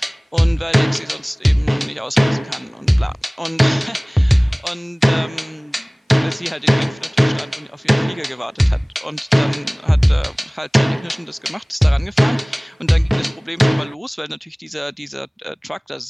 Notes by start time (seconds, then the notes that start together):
0.03 closed hi-hat
0.38 kick, closed hi-hat
0.74 snare, closed hi-hat
0.95 closed hi-hat
1.10 closed hi-hat
1.45 kick, closed hi-hat
1.68 snare
1.81 closed hi-hat
2.17 snare, closed hi-hat
2.52 closed hi-hat
2.88 kick, closed hi-hat
3.24 closed hi-hat
3.45 closed hi-hat
3.59 snare, closed hi-hat
3.81 closed hi-hat
3.95 closed hi-hat
4.17 kick
4.31 kick, closed hi-hat
4.53 closed hi-hat
4.67 closed hi-hat
5.02 snare, closed hi-hat
5.38 closed hi-hat
5.74 closed hi-hat
6.10 snare, closed hi-hat
6.32 closed hi-hat
6.46 closed hi-hat
6.67 snare, closed hi-hat
6.82 closed hi-hat
7.03 closed hi-hat
7.17 snare, closed hi-hat
7.39 closed hi-hat
7.53 closed hi-hat
7.88 snare, closed hi-hat
8.24 closed hi-hat
8.60 kick, closed hi-hat
8.96 closed hi-hat
9.18 closed hi-hat
9.32 snare, closed hi-hat
9.53 closed hi-hat
9.67 closed hi-hat
9.89 kick
10.03 kick, closed hi-hat
10.24 closed hi-hat
10.39 closed hi-hat
10.74 snare, closed hi-hat
11.10 closed hi-hat
11.46 closed hi-hat
11.81 kick, closed hi-hat
12.17 snare, closed hi-hat
12.39 closed hi-hat
12.53 closed hi-hat
12.89 kick, closed hi-hat
13.11 snare
13.24 closed hi-hat
13.60 snare, closed hi-hat